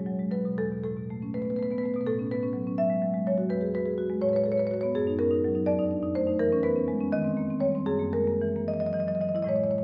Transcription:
0.00 0.52 E2 soft
0.00 0.30 C#5 medium
0.06 0.26 F#3 soft
0.19 0.31 G#3 soft
0.31 0.51 F#3 soft
0.31 0.55 B4 medium
0.45 0.57 B2 soft
0.58 2.03 E2 soft
0.58 0.81 A4 medium
0.72 0.90 B2 soft
0.84 0.95 A2 soft
0.84 1.31 A4 medium
0.97 1.16 B2 soft
1.10 1.29 A3 soft
1.22 1.41 C#4 soft
1.34 1.53 A3 soft
1.34 1.42 B4 medium
1.42 1.57 B3 soft
1.42 1.50 B4 soft
1.50 1.56 B4 medium
1.56 1.77 A3 soft
1.56 1.63 B4 soft
1.63 1.70 B4 medium
1.70 1.82 B3 soft
1.70 1.78 B4 soft
1.78 1.85 B4 medium
1.83 2.02 A3 soft
1.83 1.94 B4 medium
1.94 2.07 B2 soft
1.94 2.01 B4 soft
2.01 2.04 B4 soft
2.07 3.47 A2 soft
2.07 2.30 A4 medium
2.19 2.38 C#4 soft
2.31 2.43 B3 soft
2.31 2.77 B4 medium
2.43 2.62 C#4 soft
2.53 2.73 F#3 soft
2.67 2.86 C#4 soft
2.78 2.97 F#3 soft
2.78 3.24 E5 medium
2.90 3.02 G#3 soft
3.02 3.21 F#3 soft
3.14 3.26 G#3 soft
3.27 3.46 F#3 soft
3.27 3.50 C#5 medium
3.38 3.50 F#4 soft
3.49 4.20 E2 soft
3.49 3.73 B4 medium
3.61 3.81 G#4 soft
3.74 3.86 F#4 soft
3.74 4.21 B4 medium
3.86 4.05 G#4 soft
3.98 4.17 F#4 soft
4.09 4.22 G#3 soft
4.22 4.92 A2 medium
4.22 4.29 C#5 medium
4.29 4.36 C#5 medium
4.33 4.53 B4 soft
4.33 4.44 C#5 medium
4.44 4.58 A4 soft
4.44 4.52 C#5 medium
4.52 4.59 C#5 medium
4.58 4.77 B4 soft
4.58 4.67 C#5 medium
4.67 4.74 C#5 medium
4.71 4.90 F#4 soft
4.71 4.81 C#5 medium
4.81 4.95 B3 soft
4.81 4.91 C#5 medium
4.95 5.64 F#2 medium
4.95 5.17 G#4 medium
5.07 5.26 D#4 soft
5.19 5.30 C#4 soft
5.19 5.64 A#4 medium
5.31 5.50 D#4 soft
5.44 5.62 F#3 soft
5.55 5.67 D#4 soft
5.66 6.37 F2 medium
5.66 6.13 D5 medium
5.79 5.98 D#4 soft
5.91 6.03 D4 soft
6.03 6.22 D#4 soft
6.15 6.34 A3 soft
6.15 6.38 C5 medium
6.27 6.39 D#4 soft
6.39 7.10 E3 medium
6.39 6.62 A#4 medium
6.52 6.71 C#4 soft
6.63 6.76 B3 soft
6.63 7.10 B4 medium
6.76 6.95 C#4 soft
6.88 7.07 G#3 soft
7.01 7.12 C#4 soft
7.12 7.84 D#3 medium
7.12 7.59 D#5 medium
7.24 7.44 C4 soft
7.37 7.49 A#3 soft
7.50 7.69 C4 soft
7.60 7.81 G3 soft
7.60 7.85 C#5 medium
7.75 7.87 C4 soft
7.86 9.44 F#2 medium
7.86 8.11 G#4 medium
7.99 8.20 A#3 soft
8.13 8.26 G#3 soft
8.13 8.65 A#4 medium
8.27 8.48 A#3 soft
8.41 8.62 E3 soft
8.56 8.76 A#3 soft
8.68 8.89 E3 soft
8.68 8.74 D#5 medium
8.74 8.80 D#5 medium
8.80 8.94 F#3 soft
8.80 8.86 D#5 medium
8.86 8.93 D#5 medium
8.93 9.16 E3 soft
8.93 9.00 D#5 medium
9.00 9.08 D#5 medium
9.07 9.21 F#3 soft
9.07 9.15 D#5 medium
9.15 9.21 D#5 medium
9.21 9.43 E3 soft
9.21 9.29 D#5 medium
9.29 9.36 D#5 medium
9.35 9.48 E4 soft
9.35 9.42 D#5 medium
9.42 9.84 A2 soft
9.42 9.84 E3 soft
9.42 9.46 D#5 medium
9.47 9.84 G#3 soft
9.47 9.56 C#5 medium
9.56 9.64 C#5 medium
9.64 9.71 C#5 medium
9.71 9.78 C#5 medium
9.78 9.84 C#5 medium

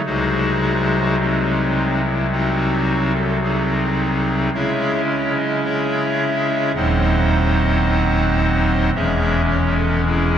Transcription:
0.06 4.49 C2 medium
0.06 4.49 C3 medium
0.06 4.49 F#3 soft
0.06 1.18 G#3 soft
0.06 1.18 D#4 soft
0.06 1.15 F#4 medium
0.06 1.15 G#4 medium
0.06 1.15 C5 medium
1.20 2.01 G#3 medium
1.20 2.01 C4 medium
1.20 2.01 D#4 medium
2.03 2.27 E4 medium
2.32 3.12 C4 medium
2.32 3.12 D#4 medium
2.32 3.12 F#4 medium
3.14 3.38 A4 medium
3.43 4.50 C4 medium
3.43 4.50 D#4 medium
3.43 4.50 G#4 medium
4.54 6.71 C#3 medium
4.54 6.71 G#3 soft
4.54 6.71 C#4 soft
4.54 6.71 E4 soft
4.54 5.01 G#4 medium
4.54 5.01 C#5 medium
4.54 5.01 E5 medium
5.09 5.33 C#5 medium
5.37 5.61 D#5 medium
5.65 6.72 G#4 medium
5.65 6.72 C#5 medium
5.65 6.72 E5 medium
6.75 8.90 D#1 medium
6.75 8.90 D#2 medium
6.75 8.90 F#3 soft
6.75 8.90 C4 soft
6.75 8.90 D#4 soft
6.75 8.91 C5 medium
6.75 8.90 D#5 medium
6.75 8.90 F#5 loud
8.95 10.38 E1 medium
8.95 10.38 E2 medium
8.95 10.38 E3 soft
8.95 10.38 G#3 medium
8.95 10.05 C#4 medium
8.95 9.42 G#4 medium
8.95 9.41 C#5 medium
8.95 9.42 E5 loud
9.50 9.73 C#5 loud
9.78 10.01 A4 medium
10.06 10.38 C#4 medium
10.06 10.38 E4 medium
10.06 10.38 G#4 medium

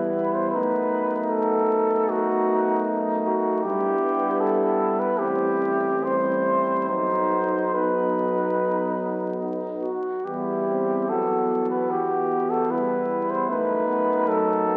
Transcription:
0.00 0.50 E2 soft
0.00 0.55 G3 soft
0.00 3.48 B3 soft
0.00 0.55 E4 soft
0.00 0.36 B4 soft
0.34 0.50 C5 soft
0.51 3.62 F#2 soft
0.51 3.64 A3 soft
0.51 3.65 D#4 soft
0.51 1.13 B4 soft
1.30 2.11 A4 medium
2.10 2.89 F#4 medium
3.27 3.64 F#4 medium
3.63 5.15 G3 soft
3.63 5.15 B3 soft
3.63 5.15 E4 soft
3.63 4.42 G4 medium
3.67 5.03 G2 soft
4.40 5.01 A4 medium
4.99 5.20 B4 medium
5.18 6.86 A1 soft
5.18 5.90 G3 soft
5.18 6.03 C4 soft
5.18 5.89 E4 soft
5.18 6.06 G4 medium
6.04 6.88 G3 soft
6.04 6.87 C4 soft
6.04 6.87 E4 soft
6.04 6.88 C5 medium
6.87 9.89 B1 soft
6.87 7.73 F#3 soft
6.87 7.72 B3 soft
6.87 7.72 D#4 soft
6.87 7.76 C5 medium
7.73 9.88 F#3 soft
7.73 9.88 B3 soft
7.73 9.88 D#4 soft
7.73 9.42 B4 soft
9.82 10.26 F#4 soft
10.24 13.44 E2 soft
10.24 11.05 G3 soft
10.24 10.64 B3 soft
10.24 11.11 E4 soft
10.24 11.11 G4 soft
10.67 11.08 C4 soft
11.08 11.87 F#3 soft
11.08 13.48 B3 soft
11.08 12.73 F#4 soft
11.08 11.69 A4 medium
11.70 11.92 B4 soft
11.89 12.72 E3 soft
11.89 12.51 G4 medium
12.50 12.72 A4 soft
12.70 13.51 G3 soft
12.70 13.49 E4 soft
12.70 13.32 B4 medium
13.30 13.49 C5 medium
13.48 14.77 F#2 soft
13.48 14.25 A3 soft
13.48 13.88 A3 soft
13.48 14.77 D#4 soft
13.48 14.29 B4 medium
13.87 14.29 B3 soft
14.26 14.77 F#3 soft
14.26 14.66 A3 soft
14.26 14.77 A4 medium
14.66 14.77 B3 soft

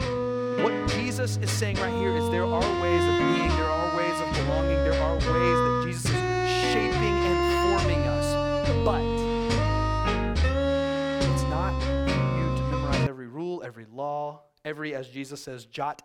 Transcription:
0.00 0.84 A#2 medium
0.00 brush sweep soft
0.00 snare soft
0.06 1.48 B3 medium
0.58 1.68 G#3 medium
0.58 1.68 B3 medium
0.58 1.68 D4 medium
0.86 1.70 G#2 medium
0.86 snare soft
0.86 hi-hat pedal soft
1.46 snare soft
1.73 2.57 F#2 medium
1.73 brush sweep soft
1.73 snare soft
1.77 2.64 A#3 medium
2.60 3.14 F2 medium
2.60 3.52 F4 loud
2.60 snare soft
2.60 hi-hat pedal soft
3.19 3.44 D#3 medium
3.19 3.44 A#3 medium
3.19 3.45 C#4 medium
3.19 muted upright bass stroke soft
3.45 4.29 D#2 medium
3.45 brush sweep soft
3.45 snare soft
3.51 4.35 D#4 medium
4.31 5.15 C#2 medium
4.31 snare soft
4.31 hi-hat pedal soft
4.38 5.18 C#4 medium
4.91 snare soft
5.18 6.02 B1 medium
5.18 brush sweep soft
5.18 snare soft
5.26 5.87 B3 medium
6.05 6.88 A#1 medium
6.05 snare soft
6.05 hi-hat pedal soft
6.13 6.99 F#4 loud
6.63 6.88 B3 medium
6.63 6.88 D4 medium
6.91 7.74 C#2 medium
6.91 brush sweep soft
6.91 snare soft
6.98 7.86 F4 loud
7.20 snare soft
7.49 snare soft
7.77 8.61 F1 medium
7.77 snare soft
7.77 hi-hat pedal medium
7.84 8.72 D4 medium
8.64 9.46 F#1 medium
8.64 brush sweep soft
8.64 snare soft
8.71 9.60 A#3 medium
9.49 10.32 G#1 medium
9.49 snare soft
9.49 hi-hat pedal medium
9.58 10.21 D#4 medium
10.05 10.31 F#3 medium
10.05 10.32 A#3 medium
10.05 10.31 D#4 medium
10.05 10.32 G#4 medium
10.05 snare soft
10.35 11.18 D#2 medium
10.35 brush sweep soft
10.35 snare soft
10.44 11.29 C#4 medium
11.20 12.04 C#2 medium
11.20 snare medium
11.20 hi-hat pedal medium
11.27 11.88 C4 medium
11.80 snare soft
11.86 12.18 C#4 medium
12.07 12.90 C2 medium
12.07 12.59 F#3 soft
12.07 12.59 A#3 soft
12.07 12.59 D#4 soft
12.07 brush sweep soft
12.07 snare soft
12.17 12.69 C4 medium
12.72 13.02 C4 medium
12.91 13.07 C3 medium
12.91 13.07 F#3 soft
12.91 13.07 A#3 soft
12.91 13.07 D#4 medium
12.91 snare soft
12.91 hi-hat pedal medium
13.01 13.07 A#3 medium

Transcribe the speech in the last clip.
What Jesus is saying right here is there are ways of being, there are ways of belonging, there are ways that Jesus is shaping and forming us. But it's not for you to memorize every rule, every law, every, as Jesus says, jot